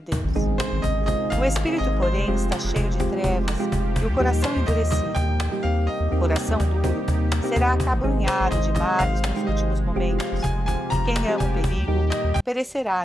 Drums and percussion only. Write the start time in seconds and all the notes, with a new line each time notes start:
0.12 cajon bass
0.36 cajon slap
0.60 cajon slap
0.84 cajon bass
1.08 cajon bass
1.32 cajon bass
1.56 cajon slap
1.68 cajon slap
1.80 cajon slap
1.92 cajon slap
2.04 cajon slap
2.28 cajon slap
2.52 cajon slap
2.76 cajon bass
3.00 cajon bass
3.24 cajon bass
3.48 cajon slap
3.60 cajon slap
3.72 cajon bass
3.84 cajon slap
3.96 cajon bass
4.20 cajon slap
4.44 cajon slap
4.68 cajon bass
4.92 cajon bass
5.16 cajon bass
5.40 cajon slap
5.52 cajon slap
5.64 cajon slap
5.76 cajon slap
5.88 cajon slap
6.12 cajon slap
6.36 cajon slap
6.60 cajon bass
6.84 cajon bass
7.08 cajon bass
7.32 cajon slap
7.44 cajon slap
7.56 cajon bass
7.68 cajon slap
7.80 cajon bass
8.04 cajon slap
8.28 cajon slap
8.52 cajon bass
8.76 cajon bass
9.00 cajon bass
9.24 cajon slap
9.36 cajon slap
9.48 cajon slap
9.60 cajon slap
9.72 cajon slap
9.96 cajon slap
10.20 cajon slap
10.44 cajon bass
10.68 cajon bass
10.92 cajon bass
11.16 cajon slap
11.28 cajon slap
11.40 cajon bass
11.52 cajon slap
11.64 cajon bass
11.88 cajon slap
12.12 cajon slap
12.36 cajon bass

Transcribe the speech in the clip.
Deus. O espírito, porém, está cheio de trevas e o coração endurecido. O coração duro será acabrunhado de males nos últimos momentos, e quem ama o perigo perecerá